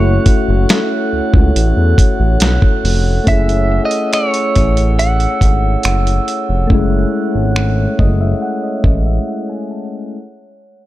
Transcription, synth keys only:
Already playing: A3 C#4 E4 F#4
3.24 A3 C#4
3.29 E4 G#4
6.67 A3 C#4
6.72 G#3 E4
7.99 D#5
8.21 E5
8.42 F#5
8.63 D#5
9.06 E5
9.28 F#5
9.49 G#5
9.71 A5

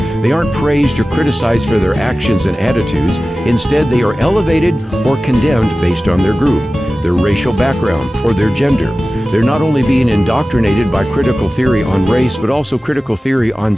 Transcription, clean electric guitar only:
Already playing: A4
0.26 B4
0.42 C#5
0.54 A4
0.83 B4
1.12 G#4
1.27 G#4
1.40 B4
1.68 G#4
1.96 F#4
2.25 C#5
2.40 B4
2.68 C#5
2.81 B4
2.96 A4
3.08 G#4
3.23 A4
3.37 B4
3.52 B4
3.65 G#4
3.80 A4
3.93 B4
4.21 B4
4.36 A4
4.49 A4
4.93 C#5
5.05 A4
5.34 B4
5.63 G#4
5.78 G#4
5.90 B4
6.19 G#4
6.47 A4
6.74 C#5
6.90 B4
7.18 C#5
7.30 B4
7.45 A4
7.58 G#4
7.73 A4
7.85 B4
8.01 B4
8.14 G#4
8.29 A4
8.41 B4
8.69 B4
8.85 A4
8.99 A4
9.26 B4
9.43 C#5
9.54 A4
9.83 B4
10.11 G#4
10.27 G#4
10.40 B4
10.67 G#4
10.95 A4
11.24 C#5
11.39 B4
11.67 C#5
11.94 A4
12.07 G#4
12.21 A4
12.34 B4

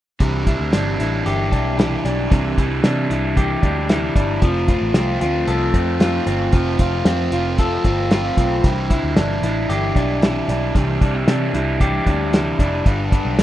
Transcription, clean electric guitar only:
0.20 C3
0.47 E4
0.73 D4
1.00 E4
1.26 G4
1.52 D4
1.78 E4
2.05 D4
2.31 C3
2.58 E4
2.84 D4
3.10 E4
3.37 G4
3.63 D4
3.89 E4
4.16 D4
4.42 F3
4.68 F4
4.95 C4
5.21 F4
5.48 A4
5.74 C4
6.00 F4
6.27 C4
6.53 F3
6.80 F4
7.07 C4
7.33 F4
7.59 A4
7.85 C4
8.12 F4
8.38 C4
8.91 E4
9.17 D4
9.43 E4
9.69 G4
9.96 D4
10.23 E4
10.49 D4
10.75 C3
11.01 D4
11.15 E4
11.28 D4
11.54 E4
11.81 G4
12.07 D4
12.33 E4
12.60 D4
12.86 G2
13.13 D4
13.39 B3

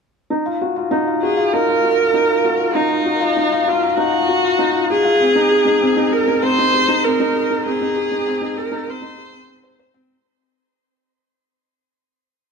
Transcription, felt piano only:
0.30 D#4
0.46 F4
0.61 F#4
0.76 F4
0.91 D#4
1.07 F4
1.23 F#4
1.37 F4
1.53 D#4
1.68 F4
1.84 F#4
1.98 F4
2.14 D#4
2.29 F4
2.45 F#4
2.59 F4
2.75 D#4
2.90 F4
3.06 F#4
3.21 F4
3.36 D#4
3.52 F4
3.67 F#4
3.82 F4
3.97 D#4
4.13 F4
4.28 F#4
4.44 F4
4.59 D#4
4.75 F4
4.90 F#4
5.05 F4
5.20 C4
5.35 D#4
5.51 G#4
5.65 D#4
5.81 C4
5.97 D#4
6.11 G#4
6.28 D#4
6.43 C4
6.58 D#4
6.74 G#4
6.88 D#4
7.04 C4
7.20 D#4
7.35 G#4
7.50 D#4
7.66 C4
7.81 D#4
7.96 G#4
8.12 D#4
8.27 C4
8.42 D#4
8.57 G#4
8.72 D#4
8.87 C4
9.02 D#4
9.18 G#4
9.33 C4
9.48 C4
9.63 C5
9.79 C5
9.94 C4

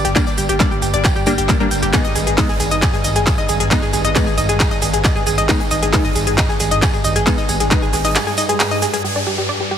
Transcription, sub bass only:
0.05 G1
0.38 G1
0.49 G1
0.71 G1
0.82 G1
0.94 G1
1.27 G1
1.38 G1
1.71 G1
1.83 G1
2.16 G#1
2.27 G#1
2.49 G#1
2.60 G#1
2.71 G#1
3.04 G#1
3.16 G#1
3.49 G#1
3.60 G#1
3.93 G#1
4.05 G#1
4.27 G#1
4.38 G#1
4.49 G#1
4.82 G#1
4.94 G#1
5.27 G#1
5.38 G#1
5.71 G#1
5.83 G#1
6.05 G#1
6.16 G#1
6.27 G#1
6.60 G#1
6.71 G#1
7.04 G#1
7.16 G#1
7.49 G#1
7.60 G#1
7.82 G#1
7.93 G#1
8.05 G#1

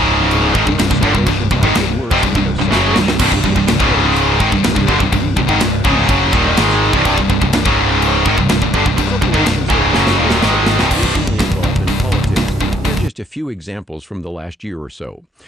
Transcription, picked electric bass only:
Already playing: C#1
0.55 G#1
0.67 C1
0.79 C1
0.90 C1
1.03 G1
1.15 C1
1.27 C1
1.51 C1
1.63 G#1
1.75 C1
2.11 F1
2.23 C1
2.36 C1
2.59 C1
2.71 F#1
2.96 C1
3.10 C1
3.19 C1
3.32 C1
3.44 C1
3.56 C1
3.70 C1
3.80 C#1
4.40 G#1
4.52 C1
4.65 C1
4.76 C1
4.89 G1
5.00 C1
5.12 C1
5.37 C1
5.49 G#1
5.63 C1
5.85 C#1
6.09 F#1
6.33 D#1
6.59 G#1
6.93 C1
7.06 C1
7.18 C1
7.29 C1
7.41 C1
7.55 C1
7.66 C#1
8.26 G#1
8.38 C1
8.50 C1
8.62 C1
8.74 G1
8.86 C1
8.98 C1
9.22 C1
9.34 G#1
9.46 C1
9.70 C#1
9.96 F#1
10.20 D#1
10.44 G#1
10.80 C1
10.91 C1
11.15 C1
11.39 C1
11.64 C1
11.88 C1
12.12 C1
12.37 C1
12.61 C1
12.85 C1

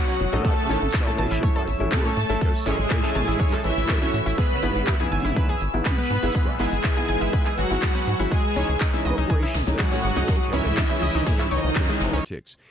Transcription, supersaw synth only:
Already playing: F#3 F#4
0.45 A3 A4
1.92 A3 A4
2.66 G#3 G#4
3.64 E3 E4
4.38 B3 B4
5.86 B3 B4
6.60 G#3 G#4
7.58 F#3 F#4
8.32 G#3 G#4
9.79 F#3 F#4
10.53 E3 E4
11.51 D#3 D#4

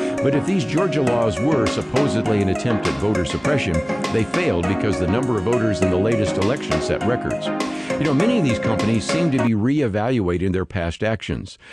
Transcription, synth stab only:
Already playing: A#3 C#4 D#4 F#4
0.33 A#3 C#4 D#4 F#4
1.07 G#3 C4 D#4 F#4
1.51 G#3 C4 D#4 F#4
1.96 G#3 C4 D#4 F#4
2.26 G#3 C4 D#4 F4
2.70 G#3 C4 D#4 F4
3.44 G#3 C4 C#4 F4
3.89 G#3 C4 C#4 F4
4.33 G#3 C4 C#4 F4
4.63 A#3 C#4 D#4 F#4
5.08 A#3 C#4 D#4 F#4
5.82 G#3 C4 D#4 F#4
6.26 G#3 C4 D#4 F#4
6.71 G#3 C4 D#4 F#4
7.01 G#3 C4 D#4 F4
7.45 G#3 C4 D#4 F4
7.90 G#3 C4 D#4 F4
8.20 G#3 C4 C#4 F4
8.64 G#3 C4 C#4 F4
9.09 G#3 C4 C#4 F4
9.38 A#3 C#4 D#4 F#4

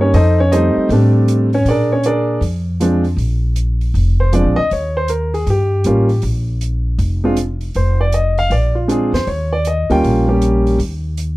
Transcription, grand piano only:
Already playing: G3 A#3 D4 D#4
0.01 C#4 C#5
0.14 D#4 A4 C5 D#5
0.40 C#4 C#5
0.52 G3 A3 C4 D#4 A4 C5 D#5
0.91 G3 A3 C4 D4
1.54 C#4 C#5
1.69 D4 G#4 A#4 D5
1.92 C#4 C#5
2.06 D4 G#4 A#4 D5
2.80 F3 G#3 C4 D4
4.20 C5
4.32 F3 G#3 C4 D4 D5
4.56 D#5
4.73 C#5
4.97 C5
5.10 A#4
5.34 G#4
5.50 G4
5.86 G3 A#3 C#4 F4
7.24 G#3 C4 D4 F4
7.76 C5
8.01 D5
8.14 D#5
8.39 F5
8.52 D5
8.75 F4
8.88 G#3 C4 D4 F4 G#4
9.14 C5
9.28 C#5
9.53 D5
9.67 D#5
9.90 G3 A#3 C#4 F4 G5
10.28 G3 A#3 C#4 G4

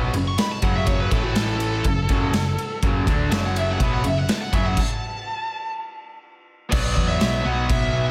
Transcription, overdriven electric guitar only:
Already playing: B2 F#3 B3
0.14 F#2 C#3
0.62 F#2 C#3 F#3
1.12 A2 E3 A3
1.85 F#2 C#3
2.10 F#2 C#3 F#3
2.33 F#2 C#3
2.83 F#2 C#3 F#3
3.07 D3 A3 D4
3.30 F#2 C#3 F#3
3.79 B2 F#3 B3
4.04 F#2 C#3
4.53 F#2 C#3 F#3
6.70 B2 F#3 B3
7.43 B2 F#3 B3

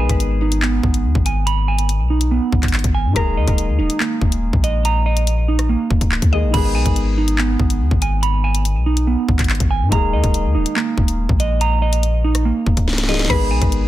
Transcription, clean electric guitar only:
Already playing: B5
0.00 G#5
0.42 D#4
0.62 B3
1.26 G#5
1.47 B5
1.68 G#5
2.10 D#4
2.31 B3
2.94 G#5
3.16 A#5
3.37 D#5
3.79 D#4
4.00 A#3
4.64 D#5
4.85 A#5
5.06 D#5
5.48 D#4
5.69 A#3
6.33 D#5
6.54 B5
6.75 G#5
7.18 D#4
7.38 B3
8.02 G#5
8.23 B5
8.44 G#5
8.86 D#4
9.07 B3
9.71 G#5
9.92 A#5
10.13 D#5
10.55 D#4
10.76 A#3
11.40 D#5
11.61 A#5
11.82 D#5
12.24 D#4
12.45 A#3
13.09 D#5
13.30 B5
13.51 G#5

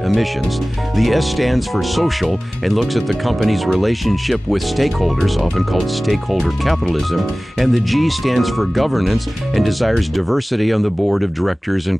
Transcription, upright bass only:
Already playing: A#1
0.13 B1
0.43 A#1
0.72 G#1
1.03 C#2
1.32 D#2
1.43 B1
1.52 G#1
1.62 G2
1.73 F#2
1.82 D#2
1.92 G#2
2.11 muted upright bass stroke
2.22 A#2
2.52 B2
2.81 C#3
3.13 G#2
3.41 F2
3.72 D#2
4.01 B1
4.31 G#1
4.62 F#1
4.91 F1
5.21 F#1
5.51 G#1
5.81 A#1
6.10 B1
6.39 C#2
6.69 D#2
6.88 muted upright bass stroke
6.99 F2
7.29 F#2
7.48 muted upright bass stroke
7.59 A#2
7.89 G#2
7.98 F#2
8.08 D#2
8.18 F#2
8.47 B1
8.78 D#2
9.06 A#1
9.36 C2
9.66 C#2
9.97 D#2

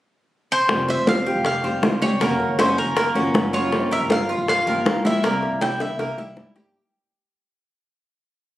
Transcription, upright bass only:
0.69 F1
0.98 F1
1.35 F1
1.64 F1
1.82 C#2
2.20 F#1
2.49 F#1
2.86 F#1
3.15 F#1
3.34 F#1
3.72 G1
4.00 G1
4.38 G1
4.67 G1
4.86 A#1
5.24 C2
5.51 C2
5.89 C2
6.18 C2
6.36 G2

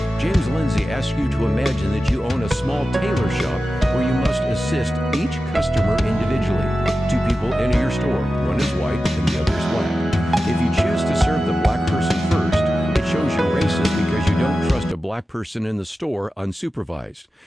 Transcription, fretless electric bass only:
Already playing: A1
0.35 A1
1.22 C#2
2.52 B1
3.82 B1
4.69 D#2
5.56 E1
5.99 F#1
7.30 F#1
7.73 B1
8.17 C#2
9.04 D#2
9.47 E2
10.13 E2
10.78 E2
11.65 E2
12.52 D#2
12.96 E2
13.61 E2
14.26 E2

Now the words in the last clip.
James Lindsay asks you to imagine that you own a small tailor shop where you must assist each customer individually. Two people enter your store. One is white and the other is black. If you choose to serve the black person first, it shows you're racist because you don't trust a black person in the store unsupervised.